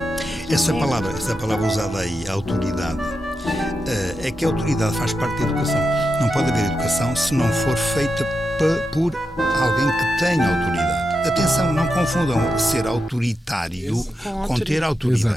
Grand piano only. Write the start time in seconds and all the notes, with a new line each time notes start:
Already playing: E2 E3 B3 D4 A4
0.48 E2 E3 B3 D4 G#4
1.48 A1 A2 E3 A3 C#4 A4
2.46 B1 B2 F#3 B3 D4
2.50 A4
3.44 B1 B2 E3 B3 D4 G4
4.42 A1 A2 E3 A3 C#4
4.46 G4
5.39 D2 D3 F#3 A3 D4
5.43 A4
6.39 E2 E3 B3 D4 G#4
7.36 A1 A2 E3 A3 C#4
7.40 A4
9.37 A1 A2 E3 A3 C4
9.41 A4
10.37 F2 F3 A3 C4 A4
11.36 C2 C3 E3 G3 C4
11.40 G4
12.33 A1 A2 E3 A3 C#4 G4